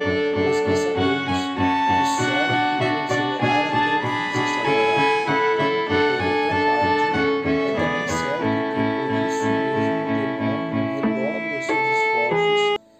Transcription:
Already playing: D5
0.04 F#2 D4 A4
0.35 F#2 D4 A4
0.65 F#2 D4 A4
0.96 F#2 C#4 F#4 F#5
1.28 F#2 C#4 F#4 G#5
1.57 F#2 C#4 F#4 A5
1.88 F#2 C#4 F#4
2.19 B2 D4 F#4 F#5
2.49 B2 D4 F#4
2.79 B2 D4 F#4 E5
3.10 B2 D4 F#4 D5
3.41 B2 D4 G#4 G#5
3.71 B2 D4 G#4 A5
4.02 B2 D4 G#4 B5
4.33 B2 D4 G#4
4.64 C#3 E4 A4 G#5
4.95 C#3 E4 A4
5.26 C#3 E4 A4 F#5
5.58 C#3 E4 A4 E5
5.89 F#2 D4 A4 F#5
6.19 F#2 D4 A4 G#5
6.50 F#2 D4 A4 A5
6.81 F#2 D4 A4
7.13 E2 C#4 A4 F#5
7.45 E2 C#4 A4 E5
7.77 E2 B3 G#4 D5
8.09 E2 B3 G#4 B4
8.41 A2 C#4 E4 A4
8.75 A2 C#4 E4
9.08 A2 C#4 E4
9.41 A2 C#4 E4
9.74 A2 C#4 E4
10.06 A2 C#4 E4
10.39 A2 C#4 E4
10.72 A2 C#4 E4
11.04 A3 E4
11.69 A4 C#5
12.32 E3 G#4

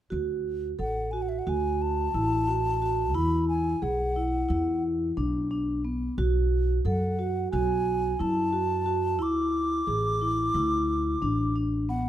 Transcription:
0.10 D2 F#4
0.79 A1 A4 F#5
1.11 F#4 G#5
1.22 F#5
1.29 E5
1.39 F#5
1.47 D2 F#4 G#5
1.82 A5
2.14 A1 E4
2.48 F#4
2.82 F#4
3.14 E2 E4 B5
3.48 G#5
3.82 B1 G#4 F#5
4.16 E4
4.49 E2 E4
5.17 B1 D4
5.51 D4
5.84 B3
6.18 B1 F#4
6.85 F#2 A4 F#5
7.19 F#4
7.51 B1 F#4 G#5
8.19 F#2 E4 A5
8.53 F#4
8.86 F#4
9.19 D2 E4 D6
9.87 A1 G#4
10.22 E4
10.54 D2 E4
11.22 A1 D4
11.56 D4
11.89 B3 F#5

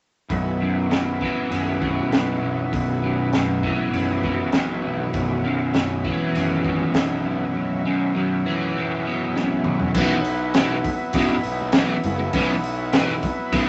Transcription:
0.29 B0 B1 F#3 B3 E4, kick, open hi-hat
0.62 F#2
0.91 F#2, snare, open hi-hat
1.21 E3, kick
1.50 B0 F#2, open hi-hat
1.82 B2, kick
2.11 B1 F#2, snare, open hi-hat
2.43 B1
2.72 B0 B1, kick, open hi-hat
3.03 F#2
3.33 F#2, snare, open hi-hat
3.63 E3, kick
3.93 B0 F#2, open hi-hat
4.23 B2, kick
4.52 B1 F#2, snare, open hi-hat
4.85 B1
5.13 B0 B1 C#4, kick, open hi-hat
5.45 F#2
5.74 F#2, snare, open hi-hat
6.04 E3, kick
6.35 B0 F#2, open hi-hat
6.65 B2, kick
6.94 B1 F#2, snare, open hi-hat
7.25 B1
7.56 B1
7.86 F#2
8.16 F#2
8.46 E3
8.77 F#2
9.07 B2
9.36 F#2, snare
9.64 B1, mid tom
9.80 floor tom
9.93 B1 F#3 B3 E4, kick, crash
9.97 F#2 B2 E3
10.25 open hi-hat
10.54 B1 F#2 B2 E3, snare, open hi-hat
10.84 kick, open hi-hat
11.13 B1 F#2 B2 E3, kick, open hi-hat
11.30 high conga
11.44 B1, open hi-hat
11.61 high conga
11.72 B1 F#2 B2 E3, snare, open hi-hat
12.04 F#1, open hi-hat, low conga
12.19 muted overdriven electric guitar stroke
12.33 B1 F#2 B2 E3, kick, open hi-hat
12.64 open hi-hat
12.93 B1 F#2 B2 E3, snare, open hi-hat
13.23 kick, open hi-hat, low conga
13.52 B1 F#2 B2 E3, kick, open hi-hat

